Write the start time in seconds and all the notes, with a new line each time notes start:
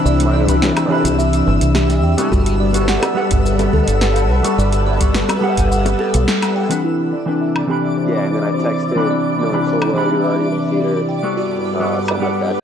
Already playing: C3 E3 C4 D4 E4 E5 B5 E6
0.05 C2 D5, shaker
0.20 closed hi-hat, shaker
0.34 D5
0.47 E3 C4 D4 B5, kick, closed hi-hat, shaker
0.62 C5, snare, shaker
0.77 closed hi-hat, high bongo, low woodblock, shaker
0.88 E3 C4 D4 G4
0.92 B5
1.05 C2, kick, closed hi-hat, shaker
1.19 E5, shaker
1.33 closed hi-hat, shaker
1.47 G1 B4
1.61 C2, closed hi-hat, shaker
1.75 G4, snare, shaker
1.90 snare, closed hi-hat, shaker
2.03 E2 G5
2.17 G3 B3 F#4 A4, closed hi-hat, high bongo, shaker
2.32 G1 G3 F#4 A4 B4 F#5, kick, shaker
2.46 closed hi-hat, shaker
2.60 D5
2.73 G3 B3 F#4 A4, closed hi-hat, shaker
2.88 F#5, snare, shaker
3.03 closed hi-hat, high bongo, low woodblock, shaker
3.14 G3 B3 G4 A4 F#5
3.31 G1, kick, closed hi-hat, shaker
3.45 B4, shaker
3.59 closed hi-hat, high bongo, shaker
3.73 D2 A4, kick
3.88 G1, closed hi-hat, shaker
4.01 B4, snare, shaker
4.16 closed hi-hat, shaker
4.30 B1 B4
4.43 G3 B3 F#4 A4, closed hi-hat, high bongo, shaker
4.58 G1 D5, shaker
4.72 closed hi-hat, shaker
4.86 D5
5.00 G3 B3 F#4 A4, kick, closed hi-hat, shaker
5.14 B4, snare, shaker
5.29 closed hi-hat, high bongo, low woodblock, shaker
5.41 G3 B3 G4 F#5
5.45 A4
5.57 G1, kick, closed hi-hat, shaker
5.72 F#5, shaker
5.86 closed hi-hat, high bongo, shaker
5.99 A4, high bongo
6.14 B1, closed hi-hat, shaker
6.28 G4, snare, shaker
6.42 snare, closed hi-hat, low woodblock, shaker
6.56 G5
6.69 E3 C4 D4 B4, closed hi-hat, high bongo, shaker
6.84 C3 E4 D5 D6
7.13 D5
7.26 E3 C4 D4 B4
7.41 E5
7.56 low woodblock
7.67 E3 C4 D4 G4
7.71 B5
7.97 C5
8.26 B4
8.54 C5
8.83 C5
8.96 E3 C4 D4 B5
9.11 D5
9.39 D5
9.52 E3 C4 D4 B5
9.67 C5
9.82 low woodblock
9.93 E3 C4 D4 G4
9.98 B5
10.24 E5
10.52 B4
10.81 G4
11.09 G5
11.23 G3 B3 F#4 A4
11.37 G2 F#4 A4 B4
11.65 D5
11.79 G3 B3 F#4 A4
11.93 F#5
12.08 low woodblock
12.20 G3 B3 G4 F#5
12.24 A4
12.51 B4